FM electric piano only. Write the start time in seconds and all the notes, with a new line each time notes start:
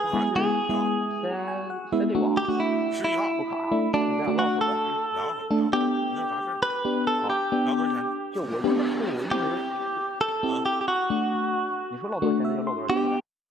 0.13 G#3 B3 E4
0.36 G#3 B3 E4
0.69 G#3 B3 E4
1.48 G#5
1.70 F#5
1.92 G#3 B3 E4 E5
2.15 A3 D4 F#4
2.48 A3 D4 F#4
3.72 A3 D4 E4
3.94 A3 D4 F#4
4.27 A3 D4 F#4
5.51 A3 D4 A4
5.73 B3 D4 G4
6.85 B3 D4 G4
7.52 B3 D4 G4
8.64 B3 D4 G4
9.31 C4 E4 G4
10.43 C4 E4 G4
11.10 A3 D4 F#4
12.22 A3 D4 F#4
12.45 E5
12.67 C6
12.89 B3 D4 G4